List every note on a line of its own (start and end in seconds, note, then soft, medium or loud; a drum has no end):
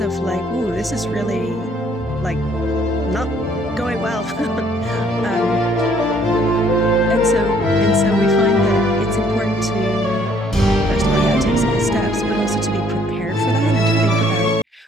0.00 0.64 F1 soft
0.00 0.63 F2 medium
0.00 3.17 F3 soft
0.00 0.89 C4 soft
0.00 1.01 F4 soft
0.00 0.21 G4 medium
0.00 0.54 A4 soft
0.00 2.02 A4 medium
0.00 0.43 C5 soft
0.00 2.03 C5 soft
0.00 0.31 F5 soft
0.00 2.02 F5 medium
0.00 0.19 A5 soft
0.09 3.47 C6 soft
0.21 0.44 F4 medium
0.21 1.48 A5 soft
0.32 1.35 F5 soft
0.44 0.68 E4 medium
0.44 1.24 C5 soft
0.55 1.12 A4 soft
0.67 2.04 A1 soft
0.67 2.08 A2 soft
0.67 2.04 A2 medium
0.67 0.78 F4 medium
0.78 2.17 A3 soft
0.90 2.28 C4 soft
0.90 1.02 C4 medium
1.02 1.94 F4 soft
1.14 1.59 A#3 medium
1.14 1.82 A4 soft
1.26 1.71 C5 soft
1.37 1.59 F5 soft
1.49 2.86 A5 soft
1.60 2.05 C4 medium
1.60 2.75 F5 soft
1.72 2.63 C5 soft
1.83 2.51 A4 soft
1.95 2.40 F4 soft
2.06 3.42 D2 medium
2.06 3.43 D2 medium
2.06 3.47 D3 medium
2.06 2.51 A3 medium
2.06 4.80 A4 medium
2.06 3.41 C5 medium
2.06 4.80 F5 medium
2.18 6.08 A3 soft
2.30 3.47 C4 soft
2.42 3.33 F4 soft
2.52 2.98 E4 medium
2.52 3.21 A4 soft
2.64 3.10 C5 soft
2.76 2.98 F5 soft
2.88 4.13 A5 soft
2.99 3.23 D4 medium
2.99 4.02 F5 soft
3.11 3.47 C5 soft
3.22 3.45 C4 medium
3.22 3.78 A4 soft
3.34 3.67 F4 soft
3.45 4.81 F1 medium
3.45 4.81 F2 medium
3.45 4.93 F3 medium
3.45 3.68 D4 medium
3.45 4.80 D5 medium
3.57 5.05 D4 soft
3.68 3.78 A3 medium
3.68 5.17 F4 soft
3.79 4.70 A4 soft
3.91 4.36 G3 medium
3.91 4.59 D5 soft
4.03 4.47 F5 medium
4.14 4.36 A5 soft
4.26 6.24 D6 medium
4.37 4.82 A3 medium
4.37 5.63 A5 medium
4.48 5.51 F5 medium
4.60 5.39 D5 soft
4.72 5.28 A4 soft
4.83 6.18 A#1 medium
4.83 6.23 A#2 medium
4.83 6.18 A#2 medium
4.83 5.29 A#3 medium
4.83 4.94 A#4 medium
4.83 4.95 D5 medium
4.83 4.95 A5 medium
4.94 7.64 F3 soft
4.94 5.07 A4 medium
4.94 5.07 A#4 soft
4.94 5.07 F5 soft
5.06 6.23 D4 medium
5.06 5.18 A#4 medium
5.06 5.19 D5 medium
5.06 5.19 A5 medium
5.18 6.09 F4 soft
5.18 5.30 A4 soft
5.18 5.30 A#4 soft
5.18 5.29 F5 medium
5.29 5.74 F4 medium
5.29 5.97 A4 medium
5.29 5.40 A#4 medium
5.29 5.40 D5 medium
5.29 5.40 A5 medium
5.41 5.53 A4 medium
5.41 5.53 A#4 soft
5.41 5.86 D5 medium
5.41 5.53 F5 medium
5.52 5.64 A#4 medium
5.52 5.64 D5 medium
5.52 5.74 F5 medium
5.52 5.64 A5 medium
5.64 5.76 A4 medium
5.64 5.76 A#4 medium
5.64 5.76 F5 medium
5.64 7.02 A5 medium
5.75 5.99 E4 loud
5.75 5.86 A#4 medium
5.75 5.87 D5 medium
5.75 6.90 F5 medium
5.75 5.86 A5 medium
5.86 5.98 A4 medium
5.86 5.98 A#4 medium
5.86 6.24 D5 medium
5.86 5.99 F5 medium
5.98 6.22 D4 medium
5.98 6.67 A4 medium
5.98 6.10 A#4 medium
5.98 6.10 D5 medium
5.98 6.10 A5 medium
6.09 6.56 F4 medium
6.09 6.21 A4 medium
6.09 6.22 A#4 medium
6.09 6.22 F5 medium
6.21 7.59 A1 medium
6.21 7.64 A2 medium
6.21 7.60 A2 medium
6.21 6.33 F4 medium
6.21 6.68 F4 loud
6.21 6.32 C5 medium
6.21 6.33 A5 medium
6.33 7.64 A3 medium
6.33 6.45 A4 medium
6.33 6.46 F5 soft
6.45 7.64 C4 medium
6.45 6.57 F4 medium
6.45 6.57 C5 medium
6.45 6.58 A5 medium
6.57 7.48 F4 medium
6.57 6.69 A4 medium
6.57 6.69 F5 medium
6.68 6.80 F4 medium
6.68 7.37 A4 medium
6.68 6.80 C5 medium
6.68 7.16 C5 loud
6.68 6.80 A5 medium
6.80 6.92 A4 medium
6.80 7.25 C5 medium
6.80 6.92 F5 medium
6.92 7.03 F4 medium
6.92 7.04 C5 medium
6.92 7.04 A5 medium
7.03 7.15 A4 medium
7.03 7.16 F5 medium
7.03 7.64 A5 medium
7.14 7.26 F4 medium
7.14 7.39 A#4 loud
7.14 7.26 C5 medium
7.14 7.64 F5 medium
7.14 7.26 A5 medium
7.26 7.38 A4 medium
7.26 7.39 A4 medium
7.26 7.63 C5 medium
7.26 7.39 F5 medium
7.38 7.50 F4 medium
7.38 7.64 A4 medium
7.38 7.62 A4 loud
7.38 7.50 C5 medium
7.38 7.50 A5 medium
7.50 7.64 F4 medium
7.50 7.62 A4 medium
7.50 7.62 F5 medium
7.61 8.53 G1 medium
7.61 8.58 G2 medium
7.61 8.53 G2 medium
7.61 8.09 E4 medium
7.61 8.06 A#4 medium
7.61 8.06 E5 medium
7.61 8.06 G5 medium
7.73 8.59 G3 medium
7.86 8.59 A#3 medium
7.97 8.20 G4 soft
8.09 8.58 G4 loud
8.09 8.56 A#4 medium
8.09 8.59 A#4 medium
8.09 8.56 E5 medium
8.09 8.56 G5 medium
8.22 8.59 G4 medium
8.33 8.59 G5 medium
8.45 8.59 A#5 medium
8.57 9.05 G#1 medium
8.57 9.08 G#2 medium
8.57 9.05 G#2 medium
8.57 9.06 F4 loud
8.57 9.06 B4 medium
8.57 9.05 D5 medium
8.57 9.06 F5 medium
8.70 9.08 G#3 soft
8.82 9.08 B3 soft
8.94 9.42 D4 soft
9.06 10.03 A1 medium
9.06 10.04 A2 medium
9.06 10.05 A2 medium
9.06 10.27 A3 medium
9.06 9.51 A4 medium
9.06 10.03 D5 medium
9.06 10.03 F5 medium
9.19 10.07 F3 soft
9.31 10.30 A3 soft
9.44 10.07 D4 soft
9.56 10.07 F4 soft
9.56 9.65 F4 medium
9.68 10.55 A4 soft
9.81 10.07 D5 soft
9.81 10.04 D5 medium
9.93 10.07 F5 soft
10.04 10.12 A1 soft
10.04 10.13 A2 medium
10.04 10.55 A2 soft
10.04 10.33 C#5 soft
10.04 10.29 C#5 medium
10.04 10.33 E5 medium
10.18 10.55 E3 soft
10.30 10.56 A3 soft
10.30 10.53 A4 medium
10.42 10.55 C#4 soft
10.52 10.85 G1 medium
10.52 10.85 G2 medium
10.52 11.94 G2 medium
10.52 10.85 G3 medium
10.52 10.85 G4 medium
10.52 10.96 A#4 medium
10.52 10.86 G5 medium
10.52 concert bass drum medium
10.52 crash medium
10.66 10.89 A#3 soft
10.77 11.34 E4 medium
10.87 10.99 A#2 medium
10.87 10.99 A#3 medium
10.87 11.46 A#3 soft
10.87 10.99 A#4 medium
10.87 11.00 A#5 medium
10.99 11.33 D2 medium
10.99 11.47 D2 medium
10.99 11.33 D3 medium
10.99 11.34 D4 medium
10.99 11.46 G4 medium
10.99 11.23 A#4 medium
10.99 11.34 D5 medium
10.99 11.34 D6 medium
11.13 11.95 E5 medium
11.24 11.94 A#4 soft
11.34 11.45 C3 medium
11.34 11.46 C4 medium
11.34 11.94 E4 soft
11.34 11.45 C5 medium
11.34 11.46 C6 medium
11.45 11.91 A#1 medium
11.45 11.92 A#1 medium
11.45 11.91 A#2 medium
11.45 11.91 A#3 medium
11.45 11.69 A#3 soft
11.45 12.36 E4 medium
11.45 11.91 A#4 medium
11.45 11.92 A#5 medium
11.59 11.80 G3 soft
11.70 11.94 A#3 soft
11.81 11.94 G3 soft
11.91 13.04 G#1 medium
11.91 13.04 G#2 medium
11.91 13.32 G#2 medium
11.91 13.04 G#3 medium
11.91 13.07 G#4 medium
11.91 13.04 G#5 medium
12.04 12.94 B3 soft
12.15 13.31 D4 medium
12.26 12.83 F4 soft
12.38 12.84 F4 medium
12.38 12.71 B4 medium
12.50 13.32 D5 medium
12.61 13.31 F5 medium
12.72 13.31 B4 medium
12.84 13.32 F4 medium
12.84 13.29 F4 medium
12.96 13.17 B3 medium
13.07 13.32 G#3 soft
13.18 13.31 B3 soft
13.28 14.61 A1 medium
13.28 14.61 A2 medium
13.28 14.62 A2 medium
13.28 14.61 C#4 medium
13.28 14.61 E4 medium
13.28 14.19 E4 medium
13.28 13.60 A4 medium
13.28 13.61 A5 medium
13.42 14.31 A3 soft
13.52 14.62 C#4 medium
13.63 14.19 E4 soft
13.63 13.75 C#5 medium
13.63 13.75 C#6 medium
13.73 14.08 A4 medium
13.73 14.08 E5 medium
13.73 14.07 E6 loud
13.87 14.62 C#5 medium
13.98 14.62 E5 medium
14.09 14.62 A4 medium
14.09 14.20 D5 medium
14.09 14.20 D6 medium
14.20 14.62 E4 medium
14.20 14.62 A4 medium
14.20 14.62 C#5 medium
14.20 14.62 C#6 loud
14.32 14.54 A3 medium
14.44 14.62 E3 medium
14.55 14.62 A3 medium